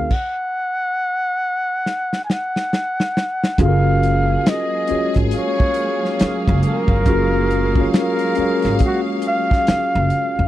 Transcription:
Already playing: C4 D#4 F#4 G#4 A#4 F5
0.11 F#5, kick, crash
1.86 snare
2.13 snare
2.25 G#5
2.30 F#5, snare
2.56 snare
2.73 snare
3.00 snare
3.17 snare
3.44 snare
3.58 F#1 F#3 G#3 A#3 C#4 F4 F#4 G#4 A4 F5, kick, closed hi-hat
3.68 A#4
4.03 closed hi-hat
4.46 D#5, snare, closed hi-hat
4.87 C#4 F4 F#4 G#4, muted upright bass stroke, closed hi-hat
4.92 C#5
5.14 G#1, kick, closed hi-hat
5.31 C#4 G#4 F5, closed hi-hat
5.36 C#5
5.60 kick
5.74 closed hi-hat
6.05 snare
6.19 muted upright bass stroke, snare, closed hi-hat
6.48 F#1, kick
6.63 closed hi-hat
6.67 A#4
6.88 G1, kick
7.06 F#1 C#4 F4 F#4 G#4 F5, kick, closed hi-hat
7.10 A#4
7.51 closed hi-hat
7.75 C#4 F4 F#4 G#4, kick
7.80 C#5
7.94 A#4, snare, closed hi-hat
8.19 closed hi-hat
8.35 C#4 F#4 G#4 F5, muted upright bass stroke, closed hi-hat
8.40 C#5
8.62 G#1, snare, closed hi-hat
8.79 kick, closed hi-hat
8.85 F#4
9.22 closed hi-hat
9.28 F5
9.51 kick, snare
9.67 muted upright bass stroke, snare, closed hi-hat
9.95 F#1
10.10 closed hi-hat
10.39 E2

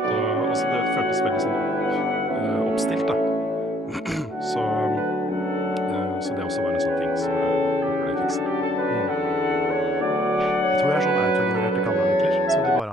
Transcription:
Already playing: F#4 D5
0.02 B1 B3 D5
0.34 A1 C#4 C#5 F#5
0.97 F#4
1.29 G1 B3 E4 B4 G5
1.79 F#5
1.95 D4
2.29 A1 A3 C#4 A4 E5
4.31 D2 F#3 D4 F#4 A5
4.96 B4
5.28 F#2 D4 A4 F#5
5.93 B4
6.25 E2 E3 C#4 C#5 G5
6.89 B4
7.20 C#3 A4
7.83 G4
8.13 F#2 D3 D4 F#4 A5
8.30 A4
8.46 G4
8.62 A4
8.77 B4
9.08 E2 A4 F#5
9.71 C#5
10.01 D2 F#3 D5 F#5
10.63 C#5
10.93 F#2 B4
11.55 A4
11.71 B4
11.85 E2 C#5 A5
12.47 E5
12.63 F#5

